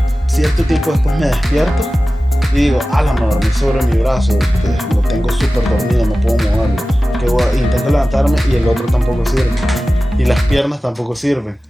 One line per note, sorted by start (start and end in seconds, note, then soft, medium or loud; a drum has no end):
0.08 muted conga soft
0.08 shaker soft
0.20 0.78 C2 medium
0.33 0.67 C4 medium
0.33 0.67 G#4 medium
0.33 0.67 F5 medium
0.33 shaker medium
0.45 kick loud
0.45 clap loud
0.45 muted conga soft
0.45 shaker medium
0.58 darbuka dum medium
0.58 shaker soft
0.70 1.05 C4 medium
0.70 1.05 G#4 medium
0.70 1.04 G5 medium
0.70 high conga medium
0.83 muted conga soft
0.83 darbuka tek medium
0.83 shaker medium
0.95 kick loud
0.95 high conga medium
0.95 shaker medium
1.08 1.18 C4 medium
1.08 1.17 G#4 medium
1.08 1.18 F5 loud
1.08 shaker soft
1.19 1.65 F1 medium
1.19 low conga loud
1.32 muted conga soft
1.32 darbuka tek loud
1.32 shaker medium
1.44 1.66 C4 medium
1.44 1.66 G#4 medium
1.44 1.66 F5 medium
1.44 kick loud
1.44 clap loud
1.44 high conga medium
1.44 shaker medium
1.57 darbuka tek medium
1.57 high conga loud
1.57 shaker soft
1.67 1.79 C2 medium
1.67 1.91 C4 medium
1.67 1.91 G#4 medium
1.67 1.91 F5 loud
1.67 darbuka ka loud
1.67 muted conga medium
1.67 low conga medium
1.82 high conga medium
1.82 shaker medium
1.94 2.04 F1 medium
1.94 2.05 C4 medium
1.94 2.05 G#4 medium
1.94 2.05 F5 medium
1.94 kick loud
1.94 low conga medium
1.94 shaker medium
2.06 muted conga soft
2.06 darbuka ka medium
2.06 shaker soft
2.18 2.77 C2 loud
2.31 2.66 C4 medium
2.31 2.65 G#4 medium
2.31 2.65 F5 medium
2.31 shaker medium
2.43 kick loud
2.43 clap loud
2.43 muted conga soft
2.43 shaker medium
2.55 darbuka dum medium
2.55 shaker soft
2.68 3.03 C4 medium
2.68 3.03 G#4 medium
2.68 3.03 G5 medium
2.68 high conga medium
2.80 muted conga soft
2.80 darbuka tek medium
2.80 shaker medium
2.93 3.32 C2 medium
2.93 kick loud
2.93 shaker medium
3.05 3.16 C4 medium
3.05 3.16 G#4 medium
3.05 3.16 F5 loud
3.05 darbuka ka medium
3.05 shaker soft
3.17 darbuka tek loud
3.17 high conga loud
3.31 3.76 F1 medium
3.31 3.41 C4 medium
3.31 3.41 G#4 medium
3.31 3.41 F5 medium
3.31 muted conga soft
3.31 high conga medium
3.31 low conga medium
3.31 shaker medium
3.43 kick loud
3.43 clap loud
3.43 shaker medium
3.55 darbuka tek medium
3.55 high conga medium
3.55 shaker soft
3.67 3.84 C4 medium
3.67 3.84 G#4 medium
3.67 3.84 F5 medium
3.67 muted conga soft
3.67 high conga medium
3.80 3.90 C2 medium
3.80 darbuka ka medium
3.80 shaker medium
3.92 4.02 F1 loud
3.92 3.99 F3 medium
3.92 4.03 A#3 medium
3.92 4.03 G4 medium
3.92 4.03 D#5 medium
3.92 kick loud
3.92 shaker medium
4.05 muted conga soft
4.05 shaker soft
4.17 4.75 C2 medium
4.17 4.28 G3 medium
4.30 4.41 G3 medium
4.30 4.64 A#3 medium
4.30 4.64 G4 medium
4.30 4.64 D#5 medium
4.30 shaker medium
4.41 kick loud
4.41 clap loud
4.41 muted conga soft
4.41 shaker medium
4.54 4.61 F3 medium
4.54 darbuka dum medium
4.54 shaker soft
4.66 4.78 C3 medium
4.66 5.01 A#3 medium
4.66 5.01 G4 medium
4.66 5.01 F5 medium
4.66 high conga medium
4.79 muted conga medium
4.79 darbuka tek medium
4.79 shaker medium
4.91 4.98 C4 medium
4.91 kick loud
4.91 high conga medium
4.91 shaker medium
5.04 5.14 A#3 loud
5.04 5.15 C4 medium
5.04 5.14 G4 medium
5.04 5.14 D#5 loud
5.04 shaker soft
5.15 5.62 F1 medium
5.15 low conga medium
5.28 5.35 F4 medium
5.28 muted conga soft
5.28 darbuka tek medium
5.28 shaker medium
5.40 5.63 A#3 medium
5.40 5.53 C4 medium
5.40 5.63 G4 medium
5.40 5.63 D#5 loud
5.40 kick loud
5.40 clap loud
5.40 high conga medium
5.40 shaker medium
5.54 high conga loud
5.54 darbuka tek medium
5.54 shaker soft
5.65 5.76 C2 medium
5.65 5.78 G3 medium
5.65 5.88 A#3 loud
5.65 5.88 G4 medium
5.65 5.88 D#5 loud
5.65 darbuka ka loud
5.65 muted conga soft
5.65 low conga medium
5.78 5.89 C3 medium
5.78 high conga medium
5.78 shaker medium
5.90 6.01 F1 medium
5.90 5.97 F3 medium
5.90 6.01 A#3 medium
5.90 6.01 G4 medium
5.90 6.01 D#5 medium
5.90 kick loud
5.90 low conga medium
5.90 shaker medium
6.03 darbuka ka medium
6.03 muted conga soft
6.03 shaker soft
6.14 6.73 C2 medium
6.14 6.26 G3 medium
6.27 6.39 G3 medium
6.27 6.62 A#3 medium
6.27 6.62 G4 medium
6.27 6.62 D#5 medium
6.27 shaker medium
6.40 kick loud
6.40 clap loud
6.40 muted conga soft
6.40 shaker medium
6.52 6.59 F3 medium
6.52 darbuka dum medium
6.52 shaker soft
6.64 6.76 C3 medium
6.64 7.00 A#3 medium
6.64 7.00 G4 medium
6.64 7.00 F5 medium
6.64 high conga medium
6.78 muted conga soft
6.78 darbuka tek medium
6.78 shaker medium
6.89 6.96 C4 medium
6.89 kick loud
6.89 shaker medium
7.02 7.12 A#3 loud
7.02 7.14 C4 medium
7.02 7.12 G4 medium
7.02 7.12 D#5 loud
7.02 darbuka ka medium
7.02 shaker soft
7.14 7.60 F1 medium
7.14 high conga loud
7.14 darbuka tek medium
7.27 7.34 F4 medium
7.27 muted conga soft
7.27 high conga medium
7.27 low conga medium
7.27 shaker medium
7.39 7.61 A#3 medium
7.39 7.51 C4 medium
7.39 7.61 G4 medium
7.39 7.61 D#5 loud
7.39 kick loud
7.39 clap loud
7.39 shaker medium
7.52 darbuka tek medium
7.52 high conga loud
7.52 shaker soft
7.64 7.74 C2 medium
7.64 7.76 G3 medium
7.64 7.86 A#3 medium
7.64 7.86 G4 medium
7.64 7.86 D#5 loud
7.64 muted conga soft
7.64 high conga soft
7.77 7.88 C3 medium
7.77 darbuka ka medium
7.77 shaker medium
7.89 7.99 F1 loud
7.89 7.96 F3 medium
7.89 8.00 A#3 medium
7.89 8.00 F4 medium
7.89 8.00 D#5 medium
7.89 kick loud
7.89 shaker medium
8.02 muted conga soft
8.02 shaker soft
8.14 8.72 C2 medium
8.14 8.25 G#3 medium
8.26 8.37 G#3 medium
8.26 8.61 A#3 medium
8.26 8.61 F4 medium
8.26 8.61 D#5 medium
8.26 shaker medium
8.38 kick loud
8.38 clap loud
8.38 muted conga soft
8.38 shaker medium
8.51 8.58 F3 medium
8.51 darbuka dum medium
8.51 shaker soft
8.63 8.75 C3 medium
8.63 8.98 A#3 medium
8.63 8.98 F4 medium
8.63 8.98 F5 medium
8.63 high conga medium
8.76 muted conga medium
8.76 darbuka tek medium
8.76 shaker medium
8.88 8.95 C4 medium
8.88 kick loud
8.88 high conga medium
8.88 shaker medium
9.01 9.11 A#3 medium
9.01 9.12 C4 medium
9.01 9.11 F4 medium
9.01 9.11 D#5 loud
9.01 shaker soft
9.13 9.58 F1 medium
9.13 low conga medium
9.26 9.32 F4 medium
9.26 muted conga soft
9.26 darbuka tek medium
9.26 shaker medium
9.38 9.60 A#3 medium
9.38 9.50 C4 medium
9.38 9.60 F4 medium
9.38 9.60 D#5 medium
9.38 kick loud
9.38 clap medium
9.38 high conga medium
9.38 shaker medium
9.51 high conga loud
9.51 darbuka tek medium
9.51 shaker soft
9.62 9.73 C2 medium
9.62 9.75 G#3 medium
9.62 9.85 A#3 medium
9.62 9.85 F4 medium
9.62 9.85 D#5 loud
9.62 muted conga soft
9.62 darbuka ka loud
9.62 low conga medium
9.75 9.86 C3 medium
9.75 high conga medium
9.75 shaker medium
9.87 9.98 F1 loud
9.87 9.94 F3 medium
9.87 9.98 A#3 medium
9.87 9.98 F4 medium
9.87 9.98 D#5 loud
9.87 kick loud
9.87 low conga medium
9.87 shaker medium
10.01 darbuka ka medium
10.01 muted conga medium
10.01 shaker soft
10.12 10.59 C2 loud
10.12 10.24 G#3 medium
10.25 10.36 G#3 medium
10.25 10.59 A#3 medium
10.25 10.59 F4 medium
10.25 10.59 D#5 medium
10.25 shaker medium
10.37 kick loud
10.37 clap loud
10.37 muted conga soft
10.37 shaker medium
10.50 10.56 F3 medium
10.50 darbuka dum medium
10.50 low conga medium
10.50 shaker soft